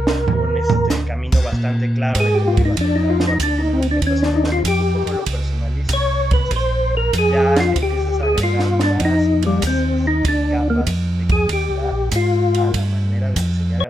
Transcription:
Already playing: tonewheel organ C2 A#4
0.07 snare
0.27 tonewheel organ D#2, floor tom
0.70 floor tom
0.90 tonewheel organ D2, snare, hi-hat pedal
1.32 tonewheel organ D2, kick, crash
1.52 tonewheel organ A#2, kick
2.15 tonewheel organ G#2, kick, hi-hat pedal, ride
2.20 tonewheel organ G#4
2.35 tonewheel organ G4
2.47 tonewheel organ F4
2.57 kick, ride
2.65 tonewheel organ D#4
2.77 tonewheel organ F2, kick, ride
2.81 tonewheel organ D4
2.95 tonewheel organ D#4
3.10 tonewheel organ F4
3.20 snare
3.28 tonewheel organ D#4
3.40 tonewheel organ D2 D4, kick, hi-hat pedal, ride
3.58 tonewheel organ D#4
3.73 tonewheel organ C4
3.82 ride
3.91 tonewheel organ D4
4.02 tonewheel organ D#2, kick, ride
4.07 tonewheel organ C#4
4.22 tonewheel organ D4, snare
4.35 tonewheel organ D#4
4.44 snare
4.52 tonewheel organ F4
4.64 tonewheel organ F2 G4, kick, hi-hat pedal, ride
5.06 tonewheel organ F2, ride
5.26 tonewheel organ C#2, kick, ride
5.89 tonewheel organ C2, kick, hi-hat pedal, ride
5.93 tonewheel organ C#5
6.31 tonewheel organ B4, kick, ride
6.51 tonewheel organ A#1, kick, ride
6.56 tonewheel organ C5
6.97 tonewheel organ A#4
7.13 tonewheel organ F2, kick, hi-hat pedal, ride
7.18 tonewheel organ G#4
7.56 snare, ride
7.60 tonewheel organ F4
7.75 tonewheel organ D2, kick, ride
7.82 tonewheel organ G4
8.23 tonewheel organ G#4
8.37 tonewheel organ G2, kick, hi-hat pedal, ride
8.43 tonewheel organ F4
8.59 snare
8.79 snare, ride
8.84 tonewheel organ D4
9.00 tonewheel organ F2, kick, ride
9.05 tonewheel organ D#4
9.42 tonewheel organ G3, ride
9.62 tonewheel organ D#2, kick, hi-hat pedal, ride
9.67 tonewheel organ C4
10.07 tonewheel organ D#4
10.24 tonewheel organ D2 D4, kick, ride
10.70 tonewheel organ A#3
10.87 tonewheel organ F2, kick, hi-hat pedal, ride
11.29 tonewheel organ G#4, kick, ride
11.49 tonewheel organ D#2, kick, ride
11.53 tonewheel organ G4
11.70 tonewheel organ C#2
11.90 tonewheel organ A#1
12.11 tonewheel organ G#2, kick, hi-hat pedal, ride
12.16 tonewheel organ F4
12.54 ride
12.74 tonewheel organ G2, kick, ride
13.36 tonewheel organ F2, kick, hi-hat pedal, ride
13.80 tonewheel organ C#5

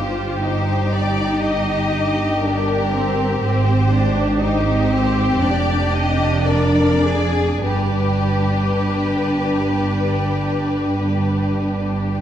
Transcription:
Already playing: double bass section G1, cello section G2, viola section F4, violin section G4 C5
0.42 viola section D#4, violin section C5
0.93 violin section D5
1.42 violin section D#5
2.41 viola section D4, violin section A#4
2.92 viola section C4
3.41 double bass section G#1, cello section G#2, viola section C4, violin section C5
3.92 viola section D4
4.40 viola section D#4, violin section G4 C5
4.90 viola section C4
5.40 double bass section F1, cello section F2, viola section D4, violin section D5
5.92 violin section D#5
6.46 violin section A#4 D5
7.02 violin section G#4
7.61 double bass section G1, cello section G2, viola section D4, violin section G4 B4

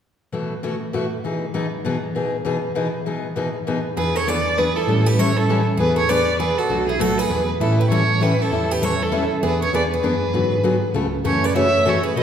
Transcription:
0.32 steel-string acoustic guitar B2 E3 A3 E4 F#4
0.63 steel-string acoustic guitar B2 E3 A3 E4 F#4
0.93 steel-string acoustic guitar B2 E3 A3 E4 F#4
1.24 steel-string acoustic guitar B2 E3 B3 D#4 G#4
1.54 steel-string acoustic guitar B2 E3 B3 D#4 G#4
1.85 steel-string acoustic guitar B2 E3 B3 D#4 G#4
2.15 steel-string acoustic guitar B2 E3 B3 D#4 G#4
2.45 steel-string acoustic guitar B2 E3 B3 D#4 G#4
2.75 steel-string acoustic guitar B2 E3 B3 D#4 G#4
3.06 steel-string acoustic guitar B2 E3 B3 D#4 G#4
3.36 steel-string acoustic guitar B2 E3 B3 D#4 G#4
3.67 steel-string acoustic guitar B2 E3 B3 D#4 G#4
3.97 tine electric piano E2, steel-string acoustic guitar E3 B3 D4 G#4, violin B4
4.16 steel-string acoustic guitar A4, violin C#5
4.27 steel-string acoustic guitar E3 B3 D4 G#4 B4, violin D5
4.57 steel-string acoustic guitar E3 B3 D4 G#4, violin B4
4.76 steel-string acoustic guitar E4, violin A4
4.87 tine electric piano A2, steel-string acoustic guitar E3 G3 C#4 E4 A4
5.06 steel-string acoustic guitar G4, violin B4
5.18 steel-string acoustic guitar E3 G3 C#4 E4 A4, violin C#5
5.36 steel-string acoustic guitar E4, violin A4
5.49 steel-string acoustic guitar E3 G3 C#4 E4 A4
5.77 tine electric piano E2, steel-string acoustic guitar E3 B3 D4 G#4, violin B4
5.96 steel-string acoustic guitar A4, violin C#5
6.09 steel-string acoustic guitar E3 B3 D4 G#4 B4, violin D5
6.39 steel-string acoustic guitar E3 B3 D4 G#4, violin B4
6.58 steel-string acoustic guitar F#4, violin A4
6.69 tine electric piano B1, steel-string acoustic guitar B2 F#3 A3 D4 F#4
6.88 steel-string acoustic guitar E4, violin G#4
6.99 steel-string acoustic guitar B2 F#3 A3 D4 F#4, violin A4
7.18 steel-string acoustic guitar G#4, violin B4
7.30 tine electric piano E2, steel-string acoustic guitar E3 B3 D4 G#4
7.60 tine electric piano A2, steel-string acoustic guitar E3 G3 C#4 E4 A4, violin A4
7.79 steel-string acoustic guitar G4, violin B4
7.90 steel-string acoustic guitar E3 G3 C#4 E4 A4, violin C#5
8.20 steel-string acoustic guitar E3 G3 C#4 E4 G4 A4, violin B4
8.41 steel-string acoustic guitar E4, violin A4
8.51 tine electric piano E2, steel-string acoustic guitar E3 G3 C#4 E4 A4
8.71 steel-string acoustic guitar G4, violin B4
8.82 steel-string acoustic guitar E3 G3 C#4 E4 A4, violin C#5
9.01 steel-string acoustic guitar E4, violin A4
9.12 steel-string acoustic guitar E3 G3 C#4 E4 A4
9.42 tine electric piano E2, steel-string acoustic guitar E3 B3 D4 G#4, violin B4
9.62 steel-string acoustic guitar A4, violin C#5
9.73 tine electric piano E2, steel-string acoustic guitar E3 B3 D4 G#4 B4, violin D5
9.92 steel-string acoustic guitar G#4, violin B4
10.03 tine electric piano F#2, steel-string acoustic guitar E3 B3 D4 G#4
10.33 tine electric piano G#2, steel-string acoustic guitar D3 F#3 B3 F#4 G#4
10.63 steel-string acoustic guitar D3 F#3 B3 F#4 G#4
10.94 tine electric piano C#2, steel-string acoustic guitar C#3 A3 B3 F4 A4
11.24 tine electric piano F#2, steel-string acoustic guitar C#3 E3 A3 C#4 F#4 A4, violin C#5
11.44 steel-string acoustic guitar B4, violin D5
11.55 steel-string acoustic guitar C#3 E3 A3 C#4 F#4 C#5, violin E5
11.85 steel-string acoustic guitar C#3 E3 A3 C#4 F#4 A4, violin C#5
12.03 steel-string acoustic guitar G#4, violin B4
12.15 tine electric piano B2, steel-string acoustic guitar B2 F#3 A3 D#4 F#4 B4, violin D#5

